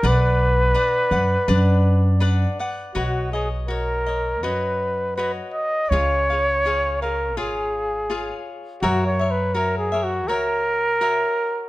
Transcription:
X:1
M:4/4
L:1/8
Q:1/4=82
K:Bm
V:1 name="Cavaquinho"
[DBdf]2 [DBdf] [Bdf] [DBdf]2 [DBdf] [Bdf] | [K:B] [FBcd] [Bcd] [Fcd] [cd] [FBcd]2 [FBcd]2 | [^EGc^e] [Gce] [EGce] [Gce] [EGce]2 [EGce]2 | [FAce] [Ace] [FAce] [Ace] [FAce]2 [FAce]2 |]
V:2 name="Trumpet"
B6 z2 | [K:B] F G A2 B2 B d | c3 A G3 z | (3F c B (3A G F A4 |]
V:3 name="Upright bass" clef=bass
B,,,3 F,, F,,4 | [K:B] B,,,4 F,,4 | C,,4 G,,,4 | F,,4 C,,4 |]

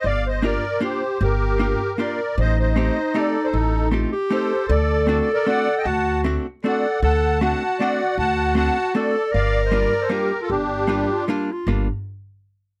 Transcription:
X:1
M:3/4
L:1/16
Q:1/4=155
K:Gm
V:1 name="Accordion"
[df]2 [ce]2 [Bd]4 [Gc]4 | [GB]8 [Bd]4 | [ce]2 [ce]2 [ce]4 [Ad]3 [Ac] | [EA]4 z4 [Ac]4 |
[Ad]4 (3[Ad]2 d2 [Bd]2 [d^f]3 [eg] | [^fa]4 z4 [df]4 | [^fa]4 [fa]4 [df]4 | [^fa]4 [fa]4 [Ad]4 |
[df]3 [ce] [Bd]3 [Ac] [GB]3 [FA] | [DG]8 z4 | z12 |]
V:2 name="Clarinet"
z12 | z12 | E12- | E4 F2 G6 |
A12 | ^F6 z2 A4 | A4 ^F8- | ^F8 A4 |
B12- | B2 z2 G2 F2 D2 F2 | D2 z8 z2 |]
V:3 name="Hollow-body jazz guitar"
z4 [B,DFG]2 z2 [B,DFG]2 z2 | z4 [B,DFG]2 z2 [B,DFG]2 z2 | z4 [A,CEG]2 z2 [A,CEG]2 z2 | z4 [A,CEG]2 z2 [A,CEG]2 z2 |
z4 [A,CD^F]2 z2 [A,CDF]2 z2 | z4 [A,CD^F]2 z2 [A,CDF]2 z2 | z4 [A,CD^F]2 z2 [A,CDF]2 z2 | z4 [A,CD^F]2 z2 [A,CDF]2 z2 |
z4 [G,B,DF]2 z2 [G,B,DF]2 z2 | z4 [G,B,DF]2 z2 [G,B,DF]2 z2 | [G,B,DF]2 z8 z2 |]
V:4 name="Upright bass" clef=bass
G,,,8 z4 | G,,,8 z4 | A,,,8 z4 | A,,,8 z4 |
D,,8 z4 | D,,8 z4 | D,,8 z4 | D,,8 z4 |
G,,,8 z4 | G,,,8 z4 | G,,,2 z8 z2 |]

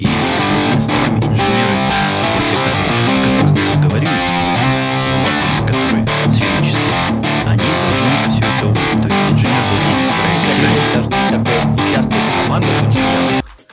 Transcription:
X:1
M:4/4
L:1/8
Q:1/4=179
K:Dm
V:1 name="Distorted electric guitar" clef=bass
[D,,A,,D,] [F,,C,F,] [G,,D,G,]2 [D,,A,,] [D,,A,,D,] [D,,A,,] [D,,A,,] | [C,G,C]3 [G,,D,G,]2 [A,,E,A,] [D,,A,,D,] [C,G,C] | [G,,D,G,] [B,,F,B,] [C,G,C]2 [G,,D,] [G,,D,G,] [G,,D,] [G,,D,] | [F,CF]3 [C,G,C]4 [D,A,D] |
[D,,A,,D,] [D,,A,,] [C,G,C] [D,,A,,] [D,,A,,D,] [D,,A,,] [G,,D,G,] [D,,A,,] | [D,,A,,D,] [F,,C,F,] [D,,A,,] [D,,A,,D,] [D,,A,,] [F,,C,F,]2 [C,G,C] | [D,,A,,D,] [D,,A,,] [C,G,C] [D,,A,,] [D,,A,,D,] [D,,A,,] [G,,D,G,] [D,,A,,] | [G,,D,G,]2 [D,,A,,D,] [C,G,C] [A,,E,A,]2 [G,,D,G,] [D,,A,,D,] |
[D,,A,,D,] [D,,A,,] [C,G,C] [D,,A,,] [D,,A,,D,] [D,,A,,] [G,,D,G,] [D,,A,,] | [D,,A,,D,] [F,,C,F,] [D,,A,,] [D,,A,,D,] [D,,A,,] [F,,C,F,]2 [C,G,C] |]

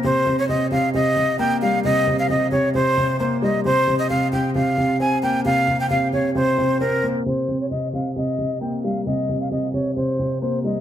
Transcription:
X:1
M:4/4
L:1/16
Q:1/4=133
K:Cphr
V:1 name="Flute"
c3 d e2 f2 e4 g2 f2 | e3 f e2 d2 c4 c2 e2 | c3 e f2 g2 f4 a2 g2 | f3 g f2 d2 c4 B4 |
c3 d e2 f2 e4 g2 f2 | e3 f e2 d2 c4 c2 e2 |]
V:2 name="Grand piano" clef=bass
C,2 C,2 C,2 C,2 C,2 C,2 B,2 G,2 | C,2 C,2 C,2 C,2 C,2 C,2 B,2 G,2 | C,2 C,2 C,2 C,2 C,2 C,2 C2 B,2 | C,2 C,2 C,2 C,2 C,2 C,2 C2 B,2 |
C,2 C,2 C,2 C,2 C,2 C,2 B,2 G,2 | C,2 C,2 C,2 C,2 C,2 C,2 B,2 G,2 |]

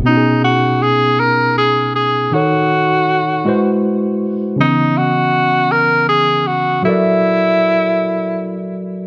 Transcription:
X:1
M:6/8
L:1/8
Q:3/8=53
K:B
V:1 name="Tenor saxophone"
D F G A G G | F4 z2 | D F2 A G F | E4- E z |]
V:2 name="Tine electric piano"
[B,,B,CDFG]6 | [D,DF=Ac]3 [G,EFB^B]3 | [C,E,B,Cd]6 | [F,F=A^A=de]6 |]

